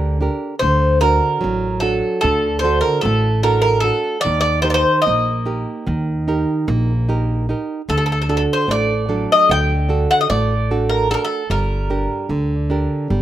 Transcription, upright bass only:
0.00 0.27 D2 loud
0.63 1.19 D2 medium
1.44 2.00 A1 medium
2.24 2.80 D2 loud
3.05 3.90 A1 loud
4.26 4.82 D#2 medium
5.08 5.63 A#1 medium
5.87 6.43 D#2 medium
6.68 7.52 A#1 loud
7.89 8.45 D2 medium
8.68 9.24 A1 medium
9.49 10.05 D2 medium
10.30 11.14 A1 medium
11.50 12.06 G1 medium
12.29 12.86 D2 medium
13.10 13.22 G1 medium

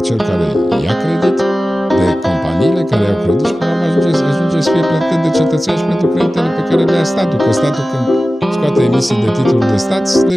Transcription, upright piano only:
0.54 0.78 C4 medium
0.54 0.78 F4 medium
0.54 0.78 G#4 medium
1.22 1.46 C4 medium
1.22 1.47 F4 medium
1.22 1.47 G4 medium
1.90 2.15 C4 medium
1.90 2.15 E4 medium
1.90 2.15 G4 medium
2.59 2.83 C4 medium
2.59 2.83 E4 medium
2.59 2.84 G4 medium
3.28 3.52 C4 medium
3.28 3.52 F4 medium
3.28 3.52 G#4 medium
3.96 4.20 C4 medium
3.96 4.21 F4 medium
3.96 4.21 G#4 medium
4.65 4.89 C4 medium
4.65 4.89 E4 medium
4.65 4.90 G4 medium
5.34 5.58 C4 medium
5.34 5.58 E4 medium
5.34 5.58 A#4 medium
6.03 6.27 C4 medium
6.03 6.27 F4 medium
6.03 6.27 G#4 medium
6.71 6.95 C4 medium
6.71 6.95 F4 medium
6.71 6.95 G4 medium
7.39 7.63 C4 medium
7.39 7.63 E4 medium
7.39 7.63 G4 medium
8.07 8.31 C4 medium
8.07 8.32 E4 medium
8.07 8.32 G4 medium
8.76 9.00 C4 medium
8.76 9.00 F4 medium
8.76 9.00 G#4 medium
9.44 9.69 C4 medium
9.44 9.69 F4 medium
9.44 9.69 G4 medium
10.14 10.30 C4 medium
10.14 10.30 E4 medium
10.14 10.30 G4 medium

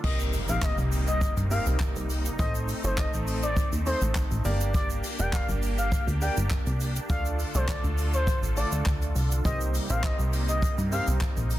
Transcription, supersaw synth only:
0.04 2.37 C3 medium
0.04 2.37 G3 medium
0.04 2.37 A#3 medium
0.04 4.41 D#4 medium
2.39 4.43 A3 medium
2.39 4.43 C4 medium
4.45 7.07 A#3 medium
4.45 9.41 D4 medium
4.45 7.07 G4 loud
7.10 9.43 D3 medium
7.10 9.43 F4 medium
7.10 9.43 A4 medium
9.45 11.59 C3 medium
9.45 11.59 G3 medium
9.45 11.59 A#3 medium
9.45 11.59 D#4 loud

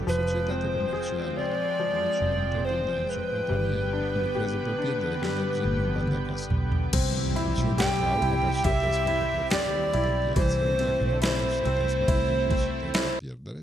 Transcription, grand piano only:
0.07 1.78 F3 soft
0.50 1.36 C4 soft
0.93 2.60 G#4 soft
1.37 3.04 C4 soft
1.79 3.47 F3 soft
3.49 5.20 G3 soft
3.93 4.77 D4 soft
4.35 6.03 G4 soft
4.78 6.46 D4 soft
5.22 6.89 G3 soft
6.93 10.32 C4 medium
7.36 8.20 E4 medium
7.78 8.64 G4 medium
8.22 9.06 E4 medium
8.65 9.49 G4 medium
9.08 9.92 E4 medium
9.51 10.34 G4 medium
9.93 10.35 E4 medium
10.37 13.19 E3 medium
10.80 11.64 C4 soft
11.22 12.07 E4 medium
11.65 12.49 C4 medium
12.08 12.93 E4 medium
12.51 13.19 C4 medium
12.94 13.19 E4 medium

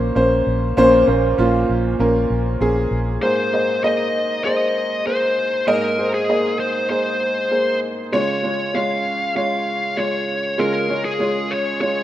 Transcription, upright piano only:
0.00 0.77 A#2 medium
0.00 0.15 A#3 loud
0.00 0.16 C#4 loud
0.00 0.16 C5 loud
0.15 0.62 A#3 medium
0.15 0.63 C#4 medium
0.15 0.63 C5 medium
0.77 1.65 A#2 medium
0.77 1.00 A#3 loud
0.77 1.01 C#4 loud
0.77 1.01 C5 loud
1.07 1.31 A#3 medium
1.07 1.31 C#4 medium
1.07 1.31 C5 medium
1.38 1.85 A#3 medium
1.38 1.85 C#4 medium
1.38 1.86 F4 medium
1.99 2.46 A#3 medium
1.99 2.47 C#4 medium
1.99 2.47 A#4 medium
2.60 3.08 A#3 medium
2.60 3.08 C#4 medium
2.60 3.08 G#4 medium
3.22 4.10 G#2 medium
3.22 3.46 A#3 medium
3.22 3.46 G#4 medium
3.22 3.46 C5 medium
3.53 3.76 A#3 soft
3.53 3.77 G#4 soft
3.53 3.77 D#5 medium
3.83 4.30 A#3 medium
3.83 4.31 G#4 medium
3.83 4.31 D#5 medium
4.45 4.92 A#3 medium
4.45 4.92 G#4 medium
4.45 4.92 C5 medium
5.06 5.53 A#3 soft
5.06 5.53 G#4 soft
5.06 5.54 C5 medium
5.67 6.56 G#2 medium
5.67 5.91 A#3 medium
5.67 5.91 G#4 medium
5.67 5.91 D#5 medium
5.98 6.22 A#3 soft
5.98 6.22 G#4 soft
5.98 6.22 C5 medium
6.29 6.76 A#3 medium
6.29 6.76 G#4 medium
6.29 6.76 D#5 medium
6.90 7.37 A#3 medium
6.90 7.37 G#4 medium
6.90 7.38 C5 medium
7.51 7.98 A#3 soft
7.51 7.99 G#4 soft
7.51 7.99 C5 medium
8.12 9.01 C#3 medium
8.12 8.36 G#3 medium
8.12 8.37 F4 medium
8.12 8.37 C#5 medium
8.43 8.67 G#3 medium
8.43 8.67 F4 soft
8.43 8.67 C#5 medium
8.74 9.21 G#3 medium
8.74 9.21 F4 medium
8.74 9.22 C#5 medium
9.35 9.83 G#3 medium
9.35 9.83 F4 medium
9.35 9.83 C#5 medium
9.97 10.44 G#3 medium
9.97 10.44 F4 soft
9.97 10.44 C#5 medium
10.58 11.46 C#3 medium
10.58 10.82 G#3 medium
10.58 10.82 F4 medium
10.58 10.82 G#4 medium
10.88 11.12 G#3 soft
10.88 11.12 F4 soft
10.88 11.13 C#5 medium
11.19 11.66 G#3 medium
11.19 11.67 F4 medium
11.19 11.67 C#5 medium
11.80 12.03 G#3 medium
11.80 12.03 F4 medium
11.80 12.03 C#5 medium

